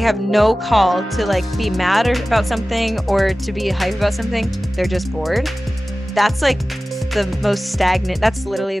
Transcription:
0.00 0.50 C3 medium
0.00 0.71 G3 loud
0.00 0.08 C4 medium
0.00 0.29 F4 medium
0.00 0.15 G#4 medium
0.00 1.27 A#4 medium
0.00 0.29 C5 medium
0.00 0.92 C5 medium
0.08 1.12 C4 medium
0.08 2.44 G4 medium
0.08 clap medium
0.14 closed hi-hat medium
0.19 closed hi-hat medium
0.24 closed hi-hat medium
0.29 2.81 F4 medium
0.29 1.32 C5 medium
0.29 closed hi-hat medium
0.39 kick loud
0.39 closed hi-hat medium
0.50 1.32 C3 medium
0.50 clap loud
0.60 closed hi-hat medium
0.70 0.90 G3 medium
0.70 kick loud
0.70 closed hi-hat soft
0.81 closed hi-hat medium
0.91 1.10 G3 medium
0.91 3.62 D#4 medium
0.91 closed hi-hat medium
1.11 1.32 G3 medium
1.11 kick medium
1.11 closed hi-hat medium
1.19 closed hi-hat medium
1.26 closed hi-hat soft
1.33 1.52 C2 loud
1.33 2.14 C3 medium
1.33 kick loud
1.33 closed hi-hat medium
1.33 crash loud
1.43 closed hi-hat medium
1.53 1.83 C2 loud
1.53 2.34 G3 medium
1.53 kick medium
1.53 closed hi-hat medium
1.64 kick loud
1.64 closed hi-hat medium
1.74 2.77 C4 medium
1.74 closed hi-hat medium
1.94 2.98 C5 medium
1.94 closed hi-hat medium
2.05 2.35 C2 loud
2.05 kick loud
2.05 closed hi-hat medium
2.15 2.96 C3 medium
2.15 clap loud
2.15 closed hi-hat medium
2.26 closed hi-hat medium
2.36 2.96 C2 loud
2.36 2.56 G3 medium
2.36 kick loud
2.36 closed hi-hat medium
2.46 closed hi-hat medium
2.57 2.76 G3 medium
2.57 closed hi-hat medium
2.77 3.18 G3 medium
2.77 closed hi-hat soft
2.88 closed hi-hat medium
2.97 3.18 C2 loud
2.97 3.80 C3 medium
2.97 kick loud
2.97 closed hi-hat medium
3.08 closed hi-hat medium
3.19 3.68 C2 loud
3.19 4.00 G3 medium
3.19 kick medium
3.19 closed hi-hat medium
3.29 kick loud
3.29 closed hi-hat medium
3.39 4.43 C4 medium
3.39 closed hi-hat medium
3.60 4.64 C5 loud
3.60 closed hi-hat medium
3.70 3.93 C2 loud
3.70 kick loud
3.70 closed hi-hat medium
3.81 4.63 C3 medium
3.81 clap loud
3.81 closed hi-hat medium
3.91 4.01 A#1 loud
3.91 closed hi-hat medium
4.01 4.41 C2 loud
4.01 4.21 G3 medium
4.01 kick loud
4.01 closed hi-hat soft
4.12 closed hi-hat medium
4.22 4.42 G3 medium
4.22 closed hi-hat medium
4.43 4.63 G2 loud
4.43 4.64 G3 medium
4.43 kick loud
4.43 closed hi-hat soft
4.53 closed hi-hat medium
4.64 4.83 C2 loud
4.64 5.45 C3 medium
4.64 kick loud
4.64 closed hi-hat medium
4.74 closed hi-hat medium
4.84 5.27 C2 loud
4.84 5.66 G3 medium
4.84 kick medium
4.84 closed hi-hat medium
4.95 kick loud
4.95 closed hi-hat medium
5.05 6.08 C4 medium
5.05 closed hi-hat medium
5.25 5.35 D#2 loud
5.25 6.29 C5 loud
5.25 closed hi-hat medium
5.36 5.66 C2 loud
5.36 kick loud
5.36 closed hi-hat medium
5.46 6.28 C3 medium
5.46 clap loud
5.46 closed hi-hat medium
5.57 closed hi-hat medium
5.67 6.07 C2 loud
5.67 5.87 G3 medium
5.67 kick loud
5.67 closed hi-hat medium
5.77 closed hi-hat medium
5.88 6.07 G3 loud
5.88 closed hi-hat medium
6.08 6.48 G3 medium
6.08 closed hi-hat soft
6.19 closed hi-hat medium
6.29 6.49 C2 loud
6.29 7.11 C3 medium
6.29 kick loud
6.29 closed hi-hat medium
6.39 closed hi-hat medium
6.50 6.99 C3 loud
6.50 7.31 G3 medium
6.50 kick medium
6.50 closed hi-hat medium
6.60 kick loud
6.60 closed hi-hat medium
6.71 7.74 C4 medium
6.71 clap medium
6.71 closed hi-hat medium
6.76 closed hi-hat medium
6.81 closed hi-hat medium
6.86 closed hi-hat medium
6.91 7.94 C5 medium
6.91 open hi-hat medium
7.01 7.31 C2 medium
7.01 kick loud
7.01 closed hi-hat medium
7.12 7.94 C3 medium
7.12 clap loud
7.12 closed hi-hat medium
7.22 closed hi-hat medium
7.33 7.52 C3 loud
7.33 7.52 G3 medium
7.33 kick loud
7.33 closed hi-hat soft
7.43 closed hi-hat medium
7.53 7.72 G3 medium
7.53 closed hi-hat medium
7.73 7.94 C2 loud
7.73 7.94 G3 medium
7.73 kick medium
7.73 closed hi-hat medium
7.81 closed hi-hat medium
7.88 closed hi-hat soft
7.95 8.14 C2 loud
7.95 8.65 C3 medium
7.95 kick loud
7.95 closed hi-hat medium
8.05 closed hi-hat medium
8.15 8.45 C2 loud
8.15 8.65 G3 medium
8.15 kick medium
8.15 closed hi-hat medium
8.26 kick loud
8.26 closed hi-hat medium
8.36 8.65 C4 medium
8.36 closed hi-hat medium
8.56 8.65 C5 loud
8.56 closed hi-hat medium

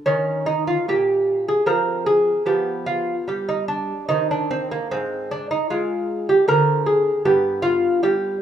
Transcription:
0.06 0.71 D#3 medium
0.06 0.45 C#4 medium
0.46 0.66 D#4 medium
0.67 0.87 F4 medium
0.88 1.51 A#2 medium
0.88 1.45 G4 medium
1.48 1.66 G#4 medium
1.66 2.31 F3 medium
1.66 2.43 C4 medium
1.66 2.04 A#4 medium
2.06 2.45 G#4 medium
2.46 3.12 F3 medium
2.46 4.05 B3 soft
2.46 2.86 G4 medium
2.86 3.26 F4 medium
3.28 3.93 G3 medium
3.28 3.49 G4 medium
3.49 3.68 D#4 medium
3.68 4.07 D4 medium
4.09 4.75 D#3 medium
4.09 4.49 C4 soft
4.09 4.29 D#4 medium
4.31 4.51 D4 medium
4.51 4.71 C4 medium
4.71 4.91 A#3 medium
4.91 5.55 G#2 medium
4.91 5.30 C4 medium
5.31 5.50 D4 medium
5.51 5.70 D#4 medium
5.70 6.32 G#3 medium
5.70 6.26 F4 medium
6.29 6.48 G4 medium
6.48 7.10 D3 medium
6.48 7.21 C4 soft
6.48 6.85 A#4 loud
6.86 7.23 G#4 medium
7.25 7.87 G2 medium
7.25 8.41 B3 medium
7.25 7.62 G4 medium
7.62 8.00 F4 loud
8.03 8.41 G3 medium
8.03 8.39 G4 medium

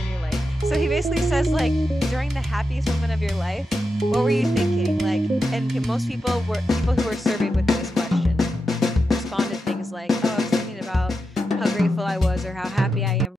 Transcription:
0.00 0.31 A#1 medium
0.32 0.73 C2 medium
0.32 kick soft
0.32 snare medium
0.32 hi-hat pedal medium
0.32 ride medium
0.60 1.01 G#4 medium
0.60 ride soft
0.74 0.88 D2 medium
0.74 kick soft
0.74 ride medium
0.89 1.03 A#1 medium
1.02 1.16 G#1 medium
1.02 1.18 E4 medium
1.16 1.58 A#1 medium
1.16 kick soft
1.16 snare medium
1.16 hi-hat pedal medium
1.16 ride medium
1.22 1.47 F4 medium
1.44 1.85 D#4 medium
1.44 ride soft
1.59 2.01 D#2 medium
1.59 kick soft
1.59 ride medium
1.90 2.03 C#4 medium
2.01 2.43 C2 medium
2.01 kick soft
2.01 snare medium
2.01 hi-hat pedal medium
2.01 ride medium
2.30 ride soft
2.44 2.86 C#2 medium
2.44 kick soft
2.44 ride medium
2.86 3.28 D#2 medium
2.86 kick soft
2.86 snare medium
2.86 hi-hat pedal medium
2.86 ride medium
3.29 3.56 F2 medium
3.29 kick soft
3.29 ride medium
3.57 3.64 F2 soft
3.71 4.13 G#2 loud
3.71 kick soft
3.71 snare medium
3.71 hi-hat pedal medium
3.71 ride medium
4.00 4.41 G#4 medium
4.00 ride soft
4.14 4.55 A#2 medium
4.14 kick soft
4.14 ride medium
4.29 snare soft
4.43 4.58 E4 medium
4.43 snare soft
4.57 4.98 G2 loud
4.57 4.86 F4 medium
4.57 kick soft
4.57 snare medium
4.57 hi-hat pedal soft
4.57 ride medium
4.85 5.26 D#4 medium
4.85 ride soft
5.00 5.41 G#2 medium
5.00 kick soft
5.00 ride medium
5.30 5.38 C4 medium
5.41 5.83 C3 medium
5.41 kick soft
5.41 snare medium
5.41 hi-hat pedal medium
5.41 ride medium
5.69 ride soft
5.84 6.11 A#2 medium
5.84 kick soft
5.84 ride medium
6.13 6.20 A#2 soft
6.26 6.68 F2 medium
6.26 kick soft
6.26 snare medium
6.26 hi-hat pedal medium
6.26 ride medium
6.54 ride medium
6.69 6.97 D#2 medium
6.69 snare loud
6.84 kick medium
6.98 snare medium
7.11 snare soft
7.11 hi-hat pedal medium
7.26 snare loud
7.40 high tom medium
7.54 kick medium
7.68 snare loud
7.82 snare soft
7.96 snare medium
7.96 hi-hat pedal medium
8.11 mid tom loud
8.25 kick medium
8.39 snare loud
8.54 floor tom soft
8.68 snare medium
8.82 snare loud
8.82 hi-hat pedal medium
8.96 kick medium
9.10 snare loud
9.25 snare soft
9.39 snare loud
9.53 snare medium
9.66 hi-hat pedal medium
9.66 high tom medium
10.09 snare loud
10.24 snare medium
10.38 snare medium
10.52 snare loud
10.52 hi-hat pedal medium
10.81 snare soft
10.95 kick medium
11.09 snare medium
11.36 hi-hat pedal medium
11.36 high tom medium
11.51 high tom medium
11.65 snare loud
11.79 mid tom loud
12.08 snare soft
12.21 kick medium
12.21 hi-hat pedal medium
12.36 snare soft
12.64 snare soft
12.78 floor tom loud
12.92 floor tom medium
13.06 floor tom soft
13.06 hi-hat pedal soft
13.20 floor tom loud

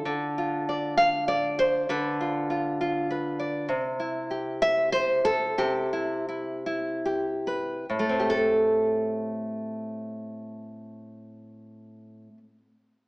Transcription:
0.00 0.38 F4 soft
0.05 1.88 D3 medium
0.38 1.86 F4 soft
0.69 0.97 D5 soft
0.97 1.28 F5 loud
1.28 2.19 D5 medium
1.59 1.89 C5 medium
1.89 3.69 D3 medium
1.89 3.09 B4 medium
2.21 2.49 F4 soft
2.50 2.80 F4 soft
2.81 3.66 F4 soft
3.10 3.72 B4 soft
3.39 3.65 D5 soft
3.69 5.53 C3 medium
4.00 5.92 E4 soft
4.31 5.58 G4 soft
4.62 4.92 E5 loud
4.92 5.24 C5 medium
5.25 6.28 A4 medium
5.58 7.84 C3 medium
5.58 7.04 G4 medium
5.93 6.27 E4 soft
6.29 6.65 E4 soft
6.66 7.84 E4 soft
7.06 7.85 G4 soft
7.47 7.85 B4 soft
7.90 12.28 A2 medium
7.99 12.37 A3 medium
8.09 12.47 C4 medium
8.19 12.58 G4 soft
8.30 12.64 A4 medium

